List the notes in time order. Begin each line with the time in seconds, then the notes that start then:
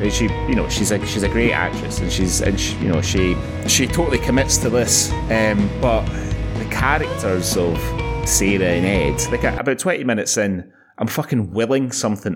Already playing: F#3 F#4
0.04 G#1 F#3 B3 D#4 B4, kick, hi-hat pedal, open hi-hat
0.27 D#3 F#3 B3 D#4 F#4 A#4, kick, hi-hat pedal, open hi-hat
0.52 B1 F#3 B3 D#4, kick, hi-hat pedal, open hi-hat
0.76 A#1 G#2 D#3 F#3 B3 D#4, snare, hi-hat pedal, open hi-hat
1.00 F#1 F#3 B3 D#4 G#4, hi-hat pedal, open hi-hat
1.24 G#1 G#2 D#3 F#3 B3 D#4 F#4 A#4, kick, hi-hat pedal, open hi-hat
1.48 F#3 B3 D#4 B4, hi-hat pedal, open hi-hat
1.61 G#1
1.72 G#2 D#3 F#3 B3 D#4 F#4, snare, hi-hat pedal, open hi-hat
1.96 F#1 F#3 B3 D#4, kick, hi-hat pedal, open hi-hat
2.20 D#3 F#3 B3 D#4 F#4, kick, hi-hat pedal, open hi-hat
2.45 F#1 F#3 B3 D#4, kick, hi-hat pedal, open hi-hat
2.69 G#2 D#3 F#3 B3 D#4, snare
2.81 high tom
2.93 F#1 F#3 B3 D#4, mid tom
3.05 floor tom
3.16 E1 E3 G#3 B3 D#4 G#4 C#5, kick, hi-hat pedal, open hi-hat
3.41 G#3 B3 D#4, hi-hat pedal, open hi-hat
3.54 F#1
3.65 E3 G#3 B3 D#4 G#4, snare, hi-hat pedal, open hi-hat
3.88 E1 G#3 B3 D#4 B4, kick, hi-hat pedal, open hi-hat
4.13 E3 G#3 B3 D#4 G#4 A#4, kick, hi-hat pedal, open hi-hat
4.37 F#1 G#3 B3 D#4, kick, hi-hat pedal, open hi-hat
4.61 E1 E3 G#3 B3 D#4, snare, hi-hat pedal, open hi-hat
4.85 F#1 G#3 B3 D#4 G#4, hi-hat pedal, open hi-hat
5.09 E1 E3 G#3 B3 D#4 G#4 A#4, kick, hi-hat pedal, open hi-hat
5.33 G#3 B3 D#4 B4, hi-hat pedal, open hi-hat
5.46 B1
5.58 E3 G#3 B3 D#4 F#4, snare, hi-hat pedal, open hi-hat
5.71 G#4
5.83 G#1 G#3 B3 D#4, kick, hi-hat pedal, open hi-hat
6.07 E3 G#3 B3 D#4 G#4, kick, hi-hat pedal, open hi-hat
6.31 G#1 G#3 B3 C#4 D#4, kick, hi-hat pedal, open hi-hat
6.43 D#4
6.55 E3 G#3 B3 D#4, snare, hi-hat pedal, open hi-hat
6.79 F#1 E3 A#3 E4, kick, hi-hat pedal, open hi-hat
6.83 E3
7.03 F#2 C#3 E3 A#3 E4 F#4 C#5, hi-hat pedal, open hi-hat
7.27 E3 A#3 C#4 E4, hi-hat pedal, open hi-hat
7.39 G#1
7.51 F#2 C#3 E3 A#3 E4 F#4, snare, hi-hat pedal, open hi-hat
7.59 B4
7.75 A#1 A#3 C#4 E4 B4, kick, hi-hat pedal, open hi-hat
7.79 E3
7.98 C#3 E3 A#3 F#4 A#4, kick, hi-hat pedal, open hi-hat
8.02 E4
8.23 G#1 E3 A#3 B3 E4, kick, hi-hat pedal, open hi-hat
8.35 C#4
8.46 A#1 F#2 C#3 E3 A#3 E4, snare, hi-hat pedal, open hi-hat
8.70 A#1 E3 A#3 C#4 E4 G#4, hi-hat pedal, open hi-hat
8.95 B1 B2 D#3 F#3 A#3 D#4 F#4 A#4, kick, hi-hat pedal, open hi-hat
9.18 F#3 A#3 C#4 D#4 B4, hi-hat pedal, open hi-hat
9.31 B1 D#4
9.42 B2 F#3 A#3 D#4 E4, snare, hi-hat pedal, open hi-hat
9.54 F#4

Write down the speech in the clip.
She, you know, she's like she's a great actress, and she's and she, you know she she totally commits to this. Um, but the characters of Sarah and Ed, like about 20 minutes in, I'm fucking willing something